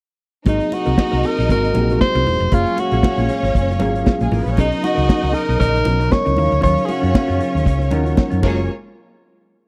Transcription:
0.45 fingered electric bass G#1, french horn section C3 A#3 F#4, reed electric piano F#3 A#3 C4 D#4 G#4, clean electric guitar C4 F#4 A#4, string section D#4 D#5, alto saxophone D#4, kick, closed hi-hat, muted conga
0.60 muted clean electric guitar stroke, closed hi-hat
0.72 alto saxophone F#4, muted clean electric guitar stroke, closed hi-hat, muted conga
0.86 fingered electric bass C2, clean electric guitar C4 F#4 A#4, closed hi-hat
0.98 kick, snare, high conga
1.12 fingered electric bass C2, clean electric guitar C4 F#4 A#4, closed hi-hat
1.23 clean electric guitar C4 F#4 A#4, alto saxophone A#4, closed hi-hat
1.38 fingered electric bass A#1, muted clean electric guitar stroke, closed hi-hat
1.49 fingered electric bass G#1, clean electric guitar C4 F#4 A#4, alto saxophone A#4, kick, closed hi-hat, muted conga, low conga
1.65 muted clean electric guitar stroke, closed hi-hat
1.73 fingered electric bass A#1, reed electric piano F#3 A#3 C4 D#4 G4, muted clean electric guitar stroke, closed hi-hat, muted conga
1.81 reed electric piano G#4
1.90 clean electric guitar C4 F#4 A#4, closed hi-hat
2.01 alto saxophone C5, kick, snare, high conga
2.15 fingered electric bass C2, clean electric guitar C4 F#4 A#4, closed hi-hat, high conga
2.27 fingered electric bass E1, open hi-hat, high conga
2.40 fingered electric bass F1, muted clean electric guitar stroke, closed hi-hat
2.51 fingered electric bass F#1, french horn section A#2 G#3 F5, reed electric piano F#3 A#3 C#4 G#4 F5, clean electric guitar A#3 F4 G#4, string section C#4 C#5, alto saxophone F4, kick, closed hi-hat, muted conga
2.66 muted clean electric guitar stroke, closed hi-hat
2.77 alto saxophone F#4, muted clean electric guitar stroke, closed hi-hat, muted conga
2.91 fingered electric bass A#1, clean electric guitar A#3 F4 G#4, closed hi-hat
3.03 muted clean electric guitar stroke, kick, snare, high conga
3.18 fingered electric bass A#1, clean electric guitar A#3 F4 G#4, closed hi-hat
3.29 clean electric guitar A#3 F4 G#4, closed hi-hat
3.43 fingered electric bass G#1, muted clean electric guitar stroke, snare, closed hi-hat
3.55 fingered electric bass F#1, muted clean electric guitar stroke, kick, closed hi-hat
3.71 muted clean electric guitar stroke, closed hi-hat
3.79 fingered electric bass G#1, reed electric piano F#3 A#3 C#4 F4 G#4, clean electric guitar A#3 F4, closed hi-hat, muted conga
3.83 clean electric guitar G#4
3.95 clean electric guitar A#3 F4 G#4, closed hi-hat
4.06 muted clean electric guitar stroke, kick, snare, high conga
4.21 fingered electric bass A#1, string section G#3 G#4, clean electric guitar A#3 F4 G#4, closed hi-hat, high conga
4.32 fingered electric bass A1, string section A#3 A#4, clean electric guitar A#3 F4 G#4, open hi-hat, high conga
4.41 string section B3 B4
4.46 fingered electric bass A#1, string section C#4 C#5, muted clean electric guitar stroke, closed hi-hat
4.57 fingered electric bass B1, french horn section C#3 D#4 A#4, reed electric piano F#3 B3 C#4 D#4 G#4, clean electric guitar C#4 D#4 A#4, string section D#4 D#5, alto saxophone D#4, kick, closed hi-hat, muted conga
4.65 reed electric piano A#4
4.71 muted clean electric guitar stroke, closed hi-hat
4.82 alto saxophone F#4, muted clean electric guitar stroke, closed hi-hat, muted conga
4.95 fingered electric bass C#2, clean electric guitar C#4 D#4 A#4, closed hi-hat
5.07 muted clean electric guitar stroke, kick, snare, high conga
5.22 fingered electric bass C#2, clean electric guitar C#4 D#4 A#4, closed hi-hat
5.32 clean electric guitar C#4 D#4 A#4, alto saxophone A#4, closed hi-hat
5.48 fingered electric bass B1, muted clean electric guitar stroke, snare, closed hi-hat
5.59 fingered electric bass A#1, clean electric guitar C#4 D#4 A#4, alto saxophone A#4, kick, closed hi-hat, low conga
5.75 muted clean electric guitar stroke, closed hi-hat
5.85 fingered electric bass B1, reed electric piano F#3 B3 C#4 D#4 A#4, muted clean electric guitar stroke, closed hi-hat, muted conga
6.00 clean electric guitar C#4 D#4 A#4, closed hi-hat
6.11 alto saxophone C#5, muted clean electric guitar stroke, kick, snare, high conga
6.25 fingered electric bass C#2, clean electric guitar C#4 D#4 A#4, closed hi-hat, high conga
6.36 fingered electric bass D#2, french horn section C#3 F#3 F5, reed electric piano F3 C#4 D#4 A#4 F5, string section C#4 C#5, muted clean electric guitar stroke, open hi-hat, high conga
6.43 reed electric piano F#3
6.50 fingered electric bass D2, muted clean electric guitar stroke, closed hi-hat
6.61 fingered electric bass D#2, clean electric guitar F#3 C#4 F4, alto saxophone C#5, kick, closed hi-hat, muted conga
6.77 muted clean electric guitar stroke, closed hi-hat
6.85 alto saxophone F#4 G#4, muted clean electric guitar stroke, closed hi-hat, muted conga
7.02 fingered electric bass F#2, clean electric guitar F#3 C#4 F4, closed hi-hat
7.15 kick, snare, high conga
7.28 fingered electric bass F#2, clean electric guitar F#3 C#4 F4, closed hi-hat
7.39 clean electric guitar F#3 C#4 F4, closed hi-hat
7.54 fingered electric bass D#2, muted clean electric guitar stroke, closed hi-hat
7.65 fingered electric bass C#2, muted clean electric guitar stroke, kick, closed hi-hat, muted conga
7.79 muted clean electric guitar stroke, closed hi-hat
7.91 fingered electric bass D#2, reed electric piano F#3 C#4 D#4 F4 A#4 F#5, clean electric guitar F#3 C#4 F4, closed hi-hat, muted conga
8.06 clean electric guitar F#3 C#4 F4, closed hi-hat
8.16 reed electric piano C#5, muted clean electric guitar stroke, kick, snare, high conga
8.30 fingered electric bass F#2, clean electric guitar F#3 C#4 F4, closed hi-hat
8.42 fingered electric bass F#1, french horn section A#2 G#3 F4, clean electric guitar G#3 A#3 F4, reed electric piano G#3 C#4 F4 F#4 A#4, string section A#3 G#4 C#5, kick, crash, muted conga

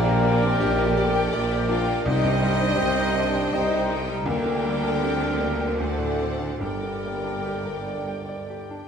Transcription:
Already playing: double bass section A#1, tuba A#1, grand piano A#1, cello section A#2, bassoon G3, french horn section A#3, violin section A#4, clarinet A#4, oboe D5, flute section G5
0.05 grand piano A#2
0.23 grand piano A#3, viola section D5, violin section G5
0.42 french horn section C4, grand piano D4
0.59 double bass section A#1, tuba A#1, cello section A#2, french horn section D4, violin section G4, grand piano G4
0.71 french horn section D#4
0.79 french horn section F4, grand piano A#4
0.88 french horn section A4
0.96 french horn section G4, viola section D5, grand piano D5, violin section G5
1.04 french horn section A4
1.13 french horn section A#4, grand piano G5
1.23 french horn section A4
1.33 tuba A#1, double bass section A#1, cello section A#2, bassoon G3, french horn section G4, violin section A#4, clarinet A#4, grand piano D5, oboe D5, flute section G5
1.51 grand piano G4
1.69 grand piano D4, french horn section F4, viola section D5, violin section G5
1.87 grand piano A#3
2.05 tuba C2, grand piano C2, double bass section C2, cello section C3, bassoon G3, french horn section D#4, viola section C5 D#5, clarinet C5, violin section D#5 G5, oboe D#5, flute section G5
2.23 grand piano G2
2.41 grand piano G3, viola section C5 D#5, violin section G5
2.60 french horn section D4, grand piano D#4
2.78 double bass section C2, tuba C2, cello section C3, french horn section C4, grand piano G4
2.97 grand piano D#4, french horn section D#4
3.15 french horn section D4, viola section C5 D#5, grand piano D#5, violin section G5
3.34 grand piano G5
3.52 double bass section C2, tuba C2, cello section C3, bassoon G3, french horn section D#4, clarinet C5, violin section C5, oboe D#5, grand piano D#5, flute section G5
3.72 grand piano G4
3.90 grand piano D#4, violin section A4 G5, viola section C5 D#5
4.09 grand piano G3
4.26 grand piano D2, double bass section D2, tuba D2, cello section D3, bassoon D3, french horn section A#3, viola section A#4 D5, clarinet A#4, violin section A#4 G5, oboe D5, flute section G5
4.45 grand piano D3
4.64 grand piano G3
4.83 grand piano D4
5.01 french horn section C4, grand piano G4, violin section G4
5.21 grand piano D4
5.40 french horn section A#3, grand piano D5
5.60 grand piano G5
5.79 grand piano D2, bassoon D3, french horn section A3, violin section A4 F#5, clarinet C5, viola section C5 D5, oboe D5, flute section F#5
5.99 grand piano A2
6.20 grand piano C4
6.39 grand piano D4
6.60 tuba G1, double bass section G1, grand piano G2, cello section G2, bassoon D3, french horn section G3, clarinet A#4, viola section A#4 D5, violin section A#4 G5, oboe D5, flute section G5
6.83 grand piano D3
7.03 grand piano A#3
7.24 grand piano D4
7.45 grand piano G4
7.65 grand piano A#4
7.87 grand piano D5
8.08 grand piano G5
8.29 grand piano D5
8.50 grand piano G4
8.71 grand piano D4

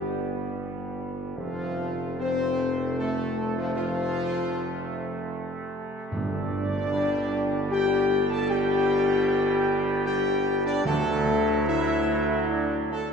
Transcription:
Already playing: tuba G1, french horn section G3, trombone section G3 B3, trumpet section G4
1.37 tuba F1, trombone section C3 A3, french horn section F3, trumpet section F4
2.19 french horn section C4, trumpet section C5
2.98 french horn section A3, trumpet section A4
3.57 french horn section F3, trumpet section F4
3.75 french horn section F3, trumpet section F4
6.12 tuba G1, timpani G2, french horn section D4, trumpet section D5
6.89 trombone section B2 G3
7.71 french horn section G4, trumpet section G5
8.29 french horn section A4, trumpet section A5
8.49 french horn section G4, trumpet section G5
10.05 french horn section G4, trumpet section G5
10.65 french horn section D4, trumpet section D5
10.85 tuba D2, trombone section A2 F#3, timpani D3, french horn section A3, trumpet section A4
11.67 french horn section E4, trumpet section E5
12.49 french horn section D4, trumpet section D5
12.90 french horn section A3, trumpet section A4

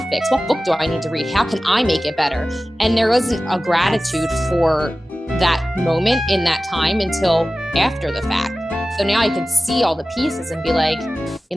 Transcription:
Already playing: upright bass F#2, clarinet F#5
0.20 clarinet E5
0.36 upright bass G2, steel-string acoustic guitar D3 F3 A#3 D4 G4, clarinet F5
0.54 clarinet G5
0.72 clarinet F5
0.85 upright bass A#2, steel-string acoustic guitar D3 F3 A#3 D4 G4, clarinet E5
1.16 steel-string acoustic guitar A#3 D4 G4, clarinet C5
1.34 upright bass G2, steel-string acoustic guitar D3 F3 A#3 D4 G4, clarinet A#4
1.67 clarinet A4
1.83 upright bass E2, steel-string acoustic guitar D3 F3 A#3 D4 G4, clarinet C5
2.17 clarinet A#4
2.32 upright bass D2, steel-string acoustic guitar D3 F3 C4 D4 A4, clarinet B4
2.64 clarinet D4
2.82 upright bass F2, steel-string acoustic guitar D3 F3 C4 D4 A4, clarinet F4
3.14 steel-string acoustic guitar C4 D4 A4, clarinet A4
3.30 upright bass G2, steel-string acoustic guitar D3 F3 B3 D4 G4, clarinet B4
3.65 clarinet C5
3.80 upright bass B1, steel-string acoustic guitar D3 F3 B3 D4 G4, clarinet D5
4.13 clarinet E5
4.29 upright bass C2, steel-string acoustic guitar C3 G3 B3 E4 G4
4.78 upright bass A1, steel-string acoustic guitar C3 G3 B3 E4 G4
5.09 steel-string acoustic guitar B3 E4 G4
5.27 upright bass B1, steel-string acoustic guitar C3 G3 B3 E4 G4, clarinet E5
5.61 clarinet F5
5.75 upright bass C2, steel-string acoustic guitar C3 G3 B3 E4 G4, clarinet G5
6.11 clarinet G#5
6.25 upright bass E2, steel-string acoustic guitar E3 A#3 D4 G4, clarinet G5
6.74 upright bass D2, steel-string acoustic guitar E3 A#3 D4 G4
7.06 steel-string acoustic guitar A#3 D4 G4, clarinet F5
7.23 upright bass A1, steel-string acoustic guitar E3 G3 C#4 E4 A4, clarinet E5
7.57 clarinet D5
7.73 upright bass C#2, steel-string acoustic guitar E3 G3 C#4 E4 A4, clarinet C#5
8.07 clarinet A#4
8.22 upright bass D2, steel-string acoustic guitar D3 A3 C4 F4 A4, clarinet A4
8.39 clarinet C5
8.57 clarinet E5
8.70 upright bass E2, steel-string acoustic guitar D3 A3 C4 F4 A4, clarinet A5
9.01 steel-string acoustic guitar C4 F4 A4, clarinet F5
9.19 upright bass F2, steel-string acoustic guitar D3 A3 C4 F4 A4
9.68 upright bass E2, steel-string acoustic guitar D3 A3 C4 F4 A4
10.05 clarinet E5
10.17 upright bass F2, steel-string acoustic guitar D3 A3 C4 F4 A4, clarinet F5
10.31 clarinet A4
10.42 clarinet C5
10.54 clarinet E5
10.66 upright bass D2, steel-string acoustic guitar D3 A3 C4 F4 A4, clarinet F5
10.78 clarinet G5
10.90 clarinet F5
10.98 steel-string acoustic guitar C4 F4 A4, clarinet E5
11.08 clarinet D5
11.15 upright bass A1, steel-string acoustic guitar E3 G3 C#4 E4 A4, clarinet C#5
11.29 clarinet E4

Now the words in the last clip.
fix? What book do i need to read? How can i make it better? And there wasn't a gratitude yes. for that moment in that time until after the fact. So now I can see all the pieces and be like, you